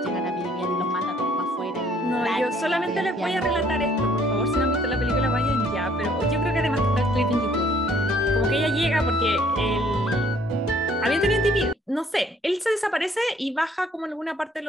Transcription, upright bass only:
\new Staff \with { instrumentName = "Upright bass" } { \clef bass \time 9/8 \key a \major \tempo 4. = 108 r1 r8 | r1 r8 | \key d \major d,4 d8 a,,4. d,4 b,,8 | a,,4 a,8 e,4. a,,4 a,8 |
g,,4 g,8 d,4. g,,4 g,,8 | a,,4 a,8 e,4. a,,4 a,8 | a,,4 a,8 e,4. a,,4 d,8 | }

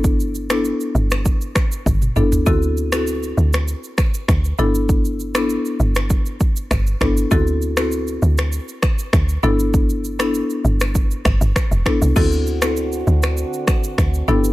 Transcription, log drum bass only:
\new Staff \with { instrumentName = "Log drum bass" } { \clef bass \time 4/4 \key d \mixolydian \tempo 4 = 99 g,,4. g,,8. r8. g,,8 g,,8 | d,4. d,8. r8. d,8 g,,8~ | g,,4. g,,8. r8. g,,8 g,,8 | d,4. d,8. r8. d,8 g,,8~ |
g,,4. g,,4 g,,16 g,,16 r16 e,,16 r16 c,16 | d,4. d,8. r8. d,8 g,,8 | }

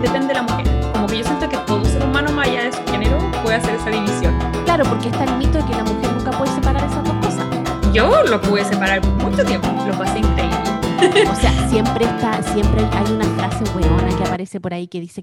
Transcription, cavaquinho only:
\new Staff \with { instrumentName = "Cavaquinho" } { \time 4/4 \key a \minor \tempo 4 = 100 <d' a' c'' f''>8 <d' a' c'' f''>16 <d' a' c'' f''>16 r16 <a' c'' f''>16 <d' a' c'' f''>16 <a' c'' f''>16 <d' a' c'' f''>8 <d' a' c'' f''>16 <d' a' c'' f''>16 r16 <a' c'' f''>16 <d' a' c'' f''>16 <a' c'' f''>16 | <e' gis' b' d''>8 <e' gis' b' d''>16 <e' gis' b' d''>16 r16 <gis' b' d''>16 <e' gis' b' d''>16 <gis' b' d''>16 <e' gis' b' d''>8 <e' gis' b' d''>16 <e' gis' b' d''>16 r16 <gis' b' d''>16 <e' gis' b' d''>16 <gis' b' d''>16 | <g' c'' e'' a''>8 <g' c'' e'' a''>16 <g' c'' e'' a''>16 r16 <c'' e'' a''>16 <g' c'' e'' a''>16 <c'' e'' a''>16 <g' c'' e'' a''>8 <g' c'' e'' a''>16 <g' c'' e'' a''>16 r16 <c'' e'' a''>16 <g' c'' e'' a''>16 <c'' e'' a''>16 | <e' b' c'' e''>16 <b' c'' e''>16 r16 <b' c'' e''>16 <e' b' c'' e''>16 <b' c'' e''>16 <e' b' c'' e''>16 <b' c'' e''>16 <e' b' c'' e''>16 <b' c'' e''>16 r16 <b' c'' e''>8. <e' b' c'' e''>16 <b' c'' e''>16 |
<a' c'' e'' g''>16 <c'' e'' g''>16 r16 <c'' e'' g''>16 <a' c'' e'' g''>16 <c'' e'' g''>16 <a' c'' e'' g''>16 <c'' e'' g''>16 <a' c'' e'' g''>16 <c'' e'' g''>16 r16 <c'' e'' g''>8. <a' c'' e'' g''>16 <c'' e'' g''>16 | <f' a' d'' e''>16 <a' d'' e''>16 r16 <a' d'' e''>16 <f' a' d'' e''>16 <a' d'' e''>16 <f' a' d'' e''>16 <a' d'' e''>16 <f' a' d'' e''>16 <a' d'' e''>16 r16 <a' d'' e''>8. <f' a' d'' e''>16 <a' d'' e''>16 | }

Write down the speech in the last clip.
depende de la mujer. Como que yo siento que todo ser humano, más allá de su género, puede hacer esa división. Claro, porque está el mito de que la mujer nunca puede separar esas dos cosas. Yo lo pude separar por mucho tiempo, lo pasé increíble. O sea, siempre está, siempre hay una frase weona que aparece por ahí que dice